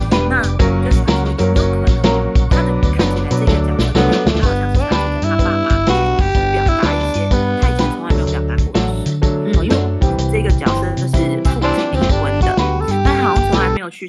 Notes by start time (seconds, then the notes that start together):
Already playing: B4 D5 G5 D6
0.11 E1 G3 B3 D4 G4 B4, snare, closed hi-hat, tambourine
0.43 F1, closed hi-hat, tambourine
0.59 F#1 F#3 A#3 C#4 A#4 C#5 F#5 C#6, kick, closed hi-hat, tambourine
0.91 A#1, kick, closed hi-hat, tambourine
1.07 C#2 F#3 A#3 C#4 F#4 A#4, snare, closed hi-hat, tambourine
1.25 snare
1.38 F#2 F#3 A#3 C#4 A#4, closed hi-hat, tambourine
1.56 F#1 F#3 A#3 C#4 A#4, kick, closed hi-hat, tambourine
1.87 A#1, kick, snare, closed hi-hat, tambourine
2.04 F#3 A#3 C#4 F#4 A#4, snare, closed hi-hat, tambourine
2.35 A#1, kick, closed hi-hat, tambourine
2.50 B1 F#3 B3 D4 B4 D5 D6, kick, closed hi-hat, tambourine
2.83 D2, kick, closed hi-hat, tambourine
2.99 F#1 F#3 B3 D4 F#4 B4, snare, closed hi-hat, tambourine
3.15 snare
3.30 B2 F#3 B3 D4 B4, closed hi-hat, tambourine
3.47 D2 F#3 A3 D4 A4 D5, kick, snare, tambourine
3.79 B1, snare, tambourine
3.95 C2 F#3 A3 B3 D4 F#4 A4, snare, tambourine
4.11 snare
4.26 D2 A3, snare, tambourine
4.34 D2, snare
4.43 G1 G3 B3 D4 B4, kick, closed hi-hat, tambourine
4.74 D4, kick, closed hi-hat, tambourine
4.90 D2 G3 B3 D4 G4 B4, snare, closed hi-hat, tambourine
5.22 G2 E4, closed hi-hat, tambourine
5.39 G3 B3 D4 B4, kick, closed hi-hat, tambourine
5.70 G1, kick, closed hi-hat, tambourine
5.86 B1 G3 B3 D4 F#4 G4 B4, snare, closed hi-hat, tambourine
6.18 F#1 G4, kick, open hi-hat, tambourine
6.35 G1 G3 B3 D4 B4, kick, closed hi-hat, tambourine
6.66 E4, kick, closed hi-hat, tambourine
6.82 D2 G3 B3 D4 G4 B4, snare, closed hi-hat, tambourine
6.99 snare
7.14 G2, closed hi-hat, tambourine
7.31 G3 B3 D4 B4, kick, closed hi-hat, tambourine
7.62 B1, kick, snare, closed hi-hat, tambourine
7.78 G3 B3 D4 G4 B4, snare, closed hi-hat, tambourine
8.10 D2 F#3 A3 D4 A4, kick, open hi-hat, tambourine
8.19 C#2
8.27 D2, closed hi-hat, tambourine
8.58 kick, closed hi-hat, tambourine
8.74 A1 F#3 A3 D4 F#4 A4, snare, closed hi-hat, tambourine
9.06 D3, closed hi-hat, tambourine
9.22 F#3 A3 D4 A4, kick, closed hi-hat, tambourine
9.53 D2, kick, closed hi-hat, tambourine
9.69 F#2 F#3 A3 D4 F#4 A4, snare, closed hi-hat, tambourine
10.01 C2 D#3 G3 C4 G4, kick, closed hi-hat, tambourine
10.07 E3
10.18 C2, closed hi-hat, tambourine
10.50 kick, closed hi-hat, tambourine
10.66 G1 E3 G3 C4 E4 G4 C5, snare, closed hi-hat, tambourine
10.97 C3, closed hi-hat, tambourine
11.13 E3 G3 C4 E4, kick, closed hi-hat, tambourine
11.45 C2 E3 C4 G4, kick, closed hi-hat, tambourine
11.61 E3 G3 C4 D4 E4 G4 C5, tambourine
11.77 snare
11.93 D2 C4, tambourine
12.00 F#1, snare
12.09 G1 D3 G3 B3 D4 G4, kick, closed hi-hat, tambourine
12.41 F#4, kick, closed hi-hat, tambourine
12.57 D2 D3 G3 B3 D4 F#4 G4 B4, snare, closed hi-hat, tambourine
12.81 A4
12.88 G2 G4, closed hi-hat, tambourine
13.05 D3 G3 B3 G4, kick, closed hi-hat, tambourine
13.36 G1, kick, snare, closed hi-hat, tambourine
13.52 B1 D3 G3 B3 D4 G4 A4 B4, snare, closed hi-hat, tambourine